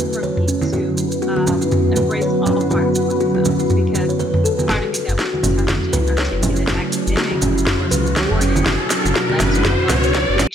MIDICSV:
0, 0, Header, 1, 6, 480
1, 0, Start_track
1, 0, Key_signature, 3, "minor"
1, 0, Tempo, 495868
1, 705, Time_signature, 4, 2, 24, 8
1, 10139, End_track
2, 0, Start_track
2, 0, Title_t, "Kalimba"
2, 0, Program_c, 0, 108
2, 0, Note_on_c, 0, 71, 94
2, 107, Note_off_c, 0, 71, 0
2, 221, Note_on_c, 0, 73, 75
2, 297, Note_off_c, 0, 73, 0
2, 462, Note_on_c, 0, 61, 71
2, 587, Note_off_c, 0, 61, 0
2, 600, Note_on_c, 0, 64, 73
2, 698, Note_off_c, 0, 64, 0
2, 703, Note_on_c, 0, 66, 76
2, 778, Note_off_c, 0, 66, 0
2, 1182, Note_on_c, 0, 66, 98
2, 1307, Note_off_c, 0, 66, 0
2, 1320, Note_on_c, 0, 66, 100
2, 1377, Note_off_c, 0, 66, 0
2, 1423, Note_on_c, 0, 61, 74
2, 1548, Note_off_c, 0, 61, 0
2, 1562, Note_on_c, 0, 64, 74
2, 1660, Note_off_c, 0, 64, 0
2, 1664, Note_on_c, 0, 66, 79
2, 1739, Note_off_c, 0, 66, 0
2, 1904, Note_on_c, 0, 71, 95
2, 2028, Note_off_c, 0, 71, 0
2, 2145, Note_on_c, 0, 73, 80
2, 2219, Note_off_c, 0, 73, 0
2, 2382, Note_on_c, 0, 61, 73
2, 2507, Note_off_c, 0, 61, 0
2, 2522, Note_on_c, 0, 64, 74
2, 2619, Note_off_c, 0, 64, 0
2, 2621, Note_on_c, 0, 66, 76
2, 2697, Note_off_c, 0, 66, 0
2, 3103, Note_on_c, 0, 66, 98
2, 3228, Note_off_c, 0, 66, 0
2, 3239, Note_on_c, 0, 66, 97
2, 3296, Note_off_c, 0, 66, 0
2, 3344, Note_on_c, 0, 61, 74
2, 3468, Note_off_c, 0, 61, 0
2, 3481, Note_on_c, 0, 64, 74
2, 3579, Note_off_c, 0, 64, 0
2, 3582, Note_on_c, 0, 66, 79
2, 3658, Note_off_c, 0, 66, 0
2, 3821, Note_on_c, 0, 66, 72
2, 3947, Note_off_c, 0, 66, 0
2, 3959, Note_on_c, 0, 73, 72
2, 4058, Note_off_c, 0, 73, 0
2, 4060, Note_on_c, 0, 71, 94
2, 4186, Note_off_c, 0, 71, 0
2, 4299, Note_on_c, 0, 69, 72
2, 4426, Note_off_c, 0, 69, 0
2, 4437, Note_on_c, 0, 71, 74
2, 4537, Note_off_c, 0, 71, 0
2, 4540, Note_on_c, 0, 66, 78
2, 4617, Note_off_c, 0, 66, 0
2, 5021, Note_on_c, 0, 66, 98
2, 5147, Note_off_c, 0, 66, 0
2, 5158, Note_on_c, 0, 66, 101
2, 5216, Note_off_c, 0, 66, 0
2, 5257, Note_on_c, 0, 61, 75
2, 5385, Note_off_c, 0, 61, 0
2, 5399, Note_on_c, 0, 64, 73
2, 5498, Note_off_c, 0, 64, 0
2, 5499, Note_on_c, 0, 66, 79
2, 5576, Note_off_c, 0, 66, 0
2, 5740, Note_on_c, 0, 71, 99
2, 5866, Note_off_c, 0, 71, 0
2, 5981, Note_on_c, 0, 73, 78
2, 6057, Note_off_c, 0, 73, 0
2, 6219, Note_on_c, 0, 61, 72
2, 6346, Note_off_c, 0, 61, 0
2, 6356, Note_on_c, 0, 64, 73
2, 6457, Note_off_c, 0, 64, 0
2, 6459, Note_on_c, 0, 66, 80
2, 6536, Note_off_c, 0, 66, 0
2, 6938, Note_on_c, 0, 66, 99
2, 7063, Note_off_c, 0, 66, 0
2, 7075, Note_on_c, 0, 66, 100
2, 7134, Note_off_c, 0, 66, 0
2, 7180, Note_on_c, 0, 61, 77
2, 7306, Note_off_c, 0, 61, 0
2, 7316, Note_on_c, 0, 64, 74
2, 7417, Note_off_c, 0, 64, 0
2, 7419, Note_on_c, 0, 66, 84
2, 7496, Note_off_c, 0, 66, 0
2, 7657, Note_on_c, 0, 71, 101
2, 7785, Note_off_c, 0, 71, 0
2, 7899, Note_on_c, 0, 73, 79
2, 7976, Note_off_c, 0, 73, 0
2, 8142, Note_on_c, 0, 61, 76
2, 8267, Note_off_c, 0, 61, 0
2, 8278, Note_on_c, 0, 64, 74
2, 8377, Note_off_c, 0, 64, 0
2, 8383, Note_on_c, 0, 66, 80
2, 8458, Note_off_c, 0, 66, 0
2, 8862, Note_on_c, 0, 66, 101
2, 8988, Note_off_c, 0, 66, 0
2, 8998, Note_on_c, 0, 66, 102
2, 9056, Note_off_c, 0, 66, 0
2, 9105, Note_on_c, 0, 61, 78
2, 9229, Note_off_c, 0, 61, 0
2, 9243, Note_on_c, 0, 64, 78
2, 9340, Note_off_c, 0, 64, 0
2, 9342, Note_on_c, 0, 66, 82
2, 9418, Note_off_c, 0, 66, 0
2, 9583, Note_on_c, 0, 71, 101
2, 9708, Note_off_c, 0, 71, 0
2, 9825, Note_on_c, 0, 73, 83
2, 9899, Note_off_c, 0, 73, 0
2, 10064, Note_on_c, 0, 61, 77
2, 10139, Note_off_c, 0, 61, 0
2, 10139, End_track
3, 0, Start_track
3, 0, Title_t, "Analog synth pad"
3, 0, Program_c, 1, 89
3, 0, Note_on_c, 1, 49, 83
3, 0, Note_on_c, 1, 54, 77
3, 0, Note_on_c, 1, 57, 76
3, 0, Note_on_c, 1, 64, 75
3, 0, Note_on_c, 1, 69, 92
3, 664, Note_off_c, 1, 54, 0
3, 666, Note_off_c, 1, 49, 0
3, 666, Note_off_c, 1, 57, 0
3, 667, Note_off_c, 1, 64, 0
3, 667, Note_off_c, 1, 69, 0
3, 705, Note_on_c, 1, 50, 76
3, 706, Note_on_c, 1, 42, 83
3, 706, Note_on_c, 1, 59, 74
3, 706, Note_on_c, 1, 66, 75
3, 707, Note_on_c, 1, 54, 76
3, 707, Note_on_c, 1, 71, 93
3, 4506, Note_off_c, 1, 50, 0
3, 4507, Note_off_c, 1, 42, 0
3, 4507, Note_off_c, 1, 54, 0
3, 4507, Note_off_c, 1, 59, 0
3, 4507, Note_off_c, 1, 66, 0
3, 4507, Note_off_c, 1, 71, 0
3, 4547, Note_on_c, 1, 49, 81
3, 4547, Note_on_c, 1, 57, 78
3, 4547, Note_on_c, 1, 66, 91
3, 4548, Note_on_c, 1, 54, 78
3, 4549, Note_on_c, 1, 64, 77
3, 6447, Note_off_c, 1, 66, 0
3, 6462, Note_on_c, 1, 68, 91
3, 8347, Note_off_c, 1, 57, 0
3, 8348, Note_off_c, 1, 49, 0
3, 8349, Note_off_c, 1, 64, 0
3, 8364, Note_off_c, 1, 68, 0
3, 8386, Note_on_c, 1, 62, 79
3, 8386, Note_on_c, 1, 66, 97
3, 8387, Note_on_c, 1, 47, 87
3, 10139, Note_off_c, 1, 47, 0
3, 10139, Note_off_c, 1, 54, 0
3, 10139, Note_off_c, 1, 62, 0
3, 10139, Note_off_c, 1, 66, 0
3, 10139, End_track
4, 0, Start_track
4, 0, Title_t, "Detuned saw bass"
4, 0, Program_c, 2, 39
4, 4542, Note_on_c, 2, 30, 94
4, 4656, Note_off_c, 2, 30, 0
4, 4921, Note_on_c, 2, 30, 101
4, 5005, Note_off_c, 2, 30, 0
4, 5265, Note_on_c, 2, 30, 89
4, 5602, Note_off_c, 2, 30, 0
4, 5747, Note_on_c, 2, 37, 89
4, 6083, Note_off_c, 2, 37, 0
4, 6122, Note_on_c, 2, 30, 100
4, 6435, Note_off_c, 2, 30, 0
4, 6464, Note_on_c, 2, 30, 96
4, 6577, Note_off_c, 2, 30, 0
4, 6844, Note_on_c, 2, 30, 99
4, 6927, Note_off_c, 2, 30, 0
4, 7182, Note_on_c, 2, 30, 89
4, 7521, Note_off_c, 2, 30, 0
4, 7663, Note_on_c, 2, 37, 90
4, 8002, Note_off_c, 2, 37, 0
4, 8042, Note_on_c, 2, 30, 100
4, 8355, Note_off_c, 2, 30, 0
4, 8382, Note_on_c, 2, 30, 99
4, 8496, Note_off_c, 2, 30, 0
4, 8762, Note_on_c, 2, 30, 103
4, 8846, Note_off_c, 2, 30, 0
4, 9101, Note_on_c, 2, 30, 91
4, 9441, Note_off_c, 2, 30, 0
4, 9582, Note_on_c, 2, 37, 93
4, 9921, Note_off_c, 2, 37, 0
4, 9958, Note_on_c, 2, 30, 104
4, 10139, Note_off_c, 2, 30, 0
4, 10139, End_track
5, 0, Start_track
5, 0, Title_t, "Riser"
5, 0, Program_c, 3, 103
5, 4543, Note_on_c, 3, 60, 76
5, 10139, Note_off_c, 3, 60, 0
5, 10139, End_track
6, 0, Start_track
6, 0, Title_t, "Drums"
6, 125, Note_on_c, 9, 70, 47
6, 222, Note_off_c, 9, 70, 0
6, 225, Note_on_c, 9, 63, 59
6, 226, Note_on_c, 9, 70, 34
6, 322, Note_off_c, 9, 63, 0
6, 322, Note_off_c, 9, 70, 0
6, 361, Note_on_c, 9, 45, 79
6, 458, Note_off_c, 9, 45, 0
6, 466, Note_on_c, 9, 70, 85
6, 562, Note_off_c, 9, 70, 0
6, 594, Note_on_c, 9, 63, 87
6, 601, Note_on_c, 9, 70, 45
6, 691, Note_off_c, 9, 63, 0
6, 698, Note_off_c, 9, 70, 0
6, 705, Note_on_c, 9, 70, 33
6, 709, Note_on_c, 9, 64, 68
6, 802, Note_off_c, 9, 70, 0
6, 806, Note_off_c, 9, 64, 0
6, 943, Note_on_c, 9, 70, 79
6, 1039, Note_off_c, 9, 70, 0
6, 1079, Note_on_c, 9, 70, 50
6, 1176, Note_off_c, 9, 70, 0
6, 1182, Note_on_c, 9, 70, 31
6, 1279, Note_off_c, 9, 70, 0
6, 1325, Note_on_c, 9, 63, 53
6, 1421, Note_off_c, 9, 63, 0
6, 1421, Note_on_c, 9, 63, 56
6, 1422, Note_on_c, 9, 70, 77
6, 1425, Note_on_c, 9, 64, 80
6, 1518, Note_off_c, 9, 63, 0
6, 1519, Note_off_c, 9, 70, 0
6, 1521, Note_off_c, 9, 64, 0
6, 1563, Note_on_c, 9, 70, 48
6, 1658, Note_off_c, 9, 70, 0
6, 1658, Note_on_c, 9, 70, 34
6, 1661, Note_on_c, 9, 63, 59
6, 1666, Note_on_c, 9, 45, 93
6, 1755, Note_off_c, 9, 70, 0
6, 1758, Note_off_c, 9, 63, 0
6, 1762, Note_off_c, 9, 45, 0
6, 1898, Note_on_c, 9, 70, 83
6, 1908, Note_on_c, 9, 64, 84
6, 1912, Note_on_c, 9, 63, 53
6, 1995, Note_off_c, 9, 70, 0
6, 2004, Note_off_c, 9, 64, 0
6, 2009, Note_off_c, 9, 63, 0
6, 2038, Note_on_c, 9, 70, 48
6, 2134, Note_off_c, 9, 70, 0
6, 2141, Note_on_c, 9, 70, 34
6, 2238, Note_off_c, 9, 70, 0
6, 2382, Note_on_c, 9, 70, 81
6, 2384, Note_on_c, 9, 64, 89
6, 2479, Note_off_c, 9, 70, 0
6, 2481, Note_off_c, 9, 64, 0
6, 2521, Note_on_c, 9, 70, 45
6, 2617, Note_off_c, 9, 70, 0
6, 2619, Note_on_c, 9, 70, 35
6, 2623, Note_on_c, 9, 64, 83
6, 2716, Note_off_c, 9, 70, 0
6, 2719, Note_off_c, 9, 64, 0
6, 2858, Note_on_c, 9, 70, 83
6, 2955, Note_off_c, 9, 70, 0
6, 3001, Note_on_c, 9, 70, 46
6, 3098, Note_off_c, 9, 70, 0
6, 3100, Note_on_c, 9, 70, 36
6, 3197, Note_off_c, 9, 70, 0
6, 3241, Note_on_c, 9, 63, 61
6, 3338, Note_off_c, 9, 63, 0
6, 3340, Note_on_c, 9, 70, 82
6, 3345, Note_on_c, 9, 63, 57
6, 3346, Note_on_c, 9, 64, 85
6, 3436, Note_off_c, 9, 70, 0
6, 3442, Note_off_c, 9, 63, 0
6, 3443, Note_off_c, 9, 64, 0
6, 3479, Note_on_c, 9, 70, 45
6, 3576, Note_off_c, 9, 70, 0
6, 3578, Note_on_c, 9, 70, 34
6, 3583, Note_on_c, 9, 45, 93
6, 3675, Note_off_c, 9, 70, 0
6, 3680, Note_off_c, 9, 45, 0
6, 3823, Note_on_c, 9, 70, 79
6, 3824, Note_on_c, 9, 63, 59
6, 3919, Note_off_c, 9, 70, 0
6, 3921, Note_off_c, 9, 63, 0
6, 3964, Note_on_c, 9, 70, 50
6, 4061, Note_off_c, 9, 70, 0
6, 4061, Note_on_c, 9, 70, 35
6, 4066, Note_on_c, 9, 63, 64
6, 4158, Note_off_c, 9, 70, 0
6, 4162, Note_off_c, 9, 63, 0
6, 4200, Note_on_c, 9, 45, 78
6, 4200, Note_on_c, 9, 63, 57
6, 4296, Note_off_c, 9, 63, 0
6, 4297, Note_off_c, 9, 45, 0
6, 4311, Note_on_c, 9, 70, 86
6, 4407, Note_off_c, 9, 70, 0
6, 4443, Note_on_c, 9, 63, 78
6, 4443, Note_on_c, 9, 70, 45
6, 4540, Note_off_c, 9, 63, 0
6, 4540, Note_off_c, 9, 70, 0
6, 4542, Note_on_c, 9, 36, 116
6, 4542, Note_on_c, 9, 38, 47
6, 4545, Note_on_c, 9, 64, 84
6, 4547, Note_on_c, 9, 70, 34
6, 4639, Note_off_c, 9, 36, 0
6, 4639, Note_off_c, 9, 38, 0
6, 4641, Note_off_c, 9, 64, 0
6, 4644, Note_off_c, 9, 70, 0
6, 4782, Note_on_c, 9, 46, 89
6, 4788, Note_on_c, 9, 70, 92
6, 4879, Note_off_c, 9, 46, 0
6, 4885, Note_off_c, 9, 70, 0
6, 4926, Note_on_c, 9, 70, 46
6, 5022, Note_off_c, 9, 70, 0
6, 5022, Note_on_c, 9, 36, 110
6, 5024, Note_on_c, 9, 38, 49
6, 5024, Note_on_c, 9, 70, 38
6, 5119, Note_off_c, 9, 36, 0
6, 5121, Note_off_c, 9, 38, 0
6, 5121, Note_off_c, 9, 70, 0
6, 5169, Note_on_c, 9, 63, 60
6, 5258, Note_on_c, 9, 64, 94
6, 5259, Note_off_c, 9, 63, 0
6, 5259, Note_on_c, 9, 63, 63
6, 5263, Note_on_c, 9, 70, 90
6, 5264, Note_on_c, 9, 46, 79
6, 5355, Note_off_c, 9, 64, 0
6, 5356, Note_off_c, 9, 63, 0
6, 5360, Note_off_c, 9, 46, 0
6, 5360, Note_off_c, 9, 70, 0
6, 5403, Note_on_c, 9, 70, 47
6, 5499, Note_off_c, 9, 70, 0
6, 5499, Note_on_c, 9, 70, 41
6, 5500, Note_on_c, 9, 63, 62
6, 5501, Note_on_c, 9, 38, 51
6, 5501, Note_on_c, 9, 45, 89
6, 5503, Note_on_c, 9, 36, 113
6, 5596, Note_off_c, 9, 63, 0
6, 5596, Note_off_c, 9, 70, 0
6, 5597, Note_off_c, 9, 38, 0
6, 5597, Note_off_c, 9, 45, 0
6, 5600, Note_off_c, 9, 36, 0
6, 5741, Note_on_c, 9, 70, 84
6, 5742, Note_on_c, 9, 46, 93
6, 5742, Note_on_c, 9, 63, 57
6, 5742, Note_on_c, 9, 64, 79
6, 5838, Note_off_c, 9, 63, 0
6, 5838, Note_off_c, 9, 70, 0
6, 5839, Note_off_c, 9, 46, 0
6, 5839, Note_off_c, 9, 64, 0
6, 5876, Note_on_c, 9, 70, 48
6, 5973, Note_off_c, 9, 70, 0
6, 5973, Note_on_c, 9, 70, 34
6, 5983, Note_on_c, 9, 36, 117
6, 5984, Note_on_c, 9, 38, 54
6, 6070, Note_off_c, 9, 70, 0
6, 6079, Note_off_c, 9, 36, 0
6, 6081, Note_off_c, 9, 38, 0
6, 6223, Note_on_c, 9, 46, 79
6, 6223, Note_on_c, 9, 70, 88
6, 6224, Note_on_c, 9, 64, 110
6, 6319, Note_off_c, 9, 46, 0
6, 6320, Note_off_c, 9, 70, 0
6, 6321, Note_off_c, 9, 64, 0
6, 6350, Note_on_c, 9, 70, 52
6, 6447, Note_off_c, 9, 70, 0
6, 6461, Note_on_c, 9, 38, 59
6, 6462, Note_on_c, 9, 36, 123
6, 6467, Note_on_c, 9, 64, 78
6, 6470, Note_on_c, 9, 70, 37
6, 6558, Note_off_c, 9, 38, 0
6, 6559, Note_off_c, 9, 36, 0
6, 6564, Note_off_c, 9, 64, 0
6, 6566, Note_off_c, 9, 70, 0
6, 6701, Note_on_c, 9, 46, 91
6, 6706, Note_on_c, 9, 70, 94
6, 6798, Note_off_c, 9, 46, 0
6, 6803, Note_off_c, 9, 70, 0
6, 6846, Note_on_c, 9, 70, 59
6, 6941, Note_on_c, 9, 38, 62
6, 6943, Note_off_c, 9, 70, 0
6, 6943, Note_on_c, 9, 36, 123
6, 6948, Note_on_c, 9, 70, 39
6, 7038, Note_off_c, 9, 38, 0
6, 7040, Note_off_c, 9, 36, 0
6, 7045, Note_off_c, 9, 70, 0
6, 7080, Note_on_c, 9, 63, 58
6, 7177, Note_off_c, 9, 63, 0
6, 7180, Note_on_c, 9, 70, 93
6, 7182, Note_on_c, 9, 46, 79
6, 7184, Note_on_c, 9, 64, 84
6, 7192, Note_on_c, 9, 63, 65
6, 7277, Note_off_c, 9, 70, 0
6, 7279, Note_off_c, 9, 46, 0
6, 7281, Note_off_c, 9, 64, 0
6, 7289, Note_off_c, 9, 63, 0
6, 7336, Note_on_c, 9, 70, 58
6, 7421, Note_on_c, 9, 38, 66
6, 7421, Note_on_c, 9, 45, 87
6, 7423, Note_on_c, 9, 36, 121
6, 7428, Note_off_c, 9, 70, 0
6, 7428, Note_on_c, 9, 70, 38
6, 7518, Note_off_c, 9, 38, 0
6, 7518, Note_off_c, 9, 45, 0
6, 7519, Note_off_c, 9, 36, 0
6, 7525, Note_off_c, 9, 70, 0
6, 7661, Note_on_c, 9, 46, 95
6, 7661, Note_on_c, 9, 63, 63
6, 7668, Note_on_c, 9, 70, 89
6, 7757, Note_off_c, 9, 63, 0
6, 7758, Note_off_c, 9, 46, 0
6, 7765, Note_off_c, 9, 70, 0
6, 7805, Note_on_c, 9, 70, 53
6, 7901, Note_off_c, 9, 70, 0
6, 7901, Note_on_c, 9, 63, 72
6, 7902, Note_on_c, 9, 36, 123
6, 7902, Note_on_c, 9, 38, 68
6, 7903, Note_on_c, 9, 70, 43
6, 7998, Note_off_c, 9, 38, 0
6, 7998, Note_off_c, 9, 63, 0
6, 7999, Note_off_c, 9, 36, 0
6, 7999, Note_off_c, 9, 70, 0
6, 8039, Note_on_c, 9, 45, 76
6, 8136, Note_off_c, 9, 45, 0
6, 8142, Note_on_c, 9, 46, 78
6, 8144, Note_on_c, 9, 70, 93
6, 8238, Note_off_c, 9, 46, 0
6, 8241, Note_off_c, 9, 70, 0
6, 8283, Note_on_c, 9, 63, 87
6, 8288, Note_on_c, 9, 70, 55
6, 8377, Note_on_c, 9, 64, 82
6, 8380, Note_off_c, 9, 63, 0
6, 8381, Note_on_c, 9, 38, 73
6, 8382, Note_off_c, 9, 70, 0
6, 8382, Note_on_c, 9, 36, 127
6, 8382, Note_on_c, 9, 70, 38
6, 8474, Note_off_c, 9, 64, 0
6, 8478, Note_off_c, 9, 36, 0
6, 8478, Note_off_c, 9, 38, 0
6, 8479, Note_off_c, 9, 70, 0
6, 8618, Note_on_c, 9, 70, 95
6, 8620, Note_on_c, 9, 38, 77
6, 8620, Note_on_c, 9, 46, 93
6, 8715, Note_off_c, 9, 70, 0
6, 8717, Note_off_c, 9, 38, 0
6, 8717, Note_off_c, 9, 46, 0
6, 8766, Note_on_c, 9, 70, 56
6, 8861, Note_on_c, 9, 36, 123
6, 8862, Note_on_c, 9, 38, 78
6, 8863, Note_off_c, 9, 70, 0
6, 8866, Note_on_c, 9, 70, 39
6, 8958, Note_off_c, 9, 36, 0
6, 8959, Note_off_c, 9, 38, 0
6, 8963, Note_off_c, 9, 70, 0
6, 8999, Note_on_c, 9, 63, 60
6, 9096, Note_off_c, 9, 63, 0
6, 9096, Note_on_c, 9, 64, 94
6, 9100, Note_on_c, 9, 38, 80
6, 9100, Note_on_c, 9, 46, 80
6, 9100, Note_on_c, 9, 70, 91
6, 9102, Note_on_c, 9, 63, 66
6, 9193, Note_off_c, 9, 64, 0
6, 9197, Note_off_c, 9, 38, 0
6, 9197, Note_off_c, 9, 46, 0
6, 9197, Note_off_c, 9, 70, 0
6, 9199, Note_off_c, 9, 63, 0
6, 9241, Note_on_c, 9, 70, 50
6, 9338, Note_off_c, 9, 70, 0
6, 9338, Note_on_c, 9, 38, 84
6, 9338, Note_on_c, 9, 45, 91
6, 9340, Note_on_c, 9, 70, 40
6, 9341, Note_on_c, 9, 36, 125
6, 9350, Note_on_c, 9, 63, 66
6, 9435, Note_off_c, 9, 38, 0
6, 9435, Note_off_c, 9, 45, 0
6, 9437, Note_off_c, 9, 70, 0
6, 9438, Note_off_c, 9, 36, 0
6, 9447, Note_off_c, 9, 63, 0
6, 9574, Note_on_c, 9, 64, 89
6, 9577, Note_on_c, 9, 70, 86
6, 9580, Note_on_c, 9, 38, 84
6, 9580, Note_on_c, 9, 46, 93
6, 9584, Note_on_c, 9, 63, 68
6, 9671, Note_off_c, 9, 64, 0
6, 9674, Note_off_c, 9, 70, 0
6, 9676, Note_off_c, 9, 38, 0
6, 9676, Note_off_c, 9, 46, 0
6, 9681, Note_off_c, 9, 63, 0
6, 9713, Note_on_c, 9, 70, 56
6, 9810, Note_off_c, 9, 70, 0
6, 9814, Note_on_c, 9, 70, 38
6, 9821, Note_on_c, 9, 36, 125
6, 9822, Note_on_c, 9, 38, 85
6, 9911, Note_off_c, 9, 70, 0
6, 9918, Note_off_c, 9, 36, 0
6, 9919, Note_off_c, 9, 38, 0
6, 10060, Note_on_c, 9, 70, 90
6, 10061, Note_on_c, 9, 38, 89
6, 10061, Note_on_c, 9, 46, 79
6, 10069, Note_on_c, 9, 64, 101
6, 10139, Note_off_c, 9, 38, 0
6, 10139, Note_off_c, 9, 46, 0
6, 10139, Note_off_c, 9, 64, 0
6, 10139, Note_off_c, 9, 70, 0
6, 10139, End_track
0, 0, End_of_file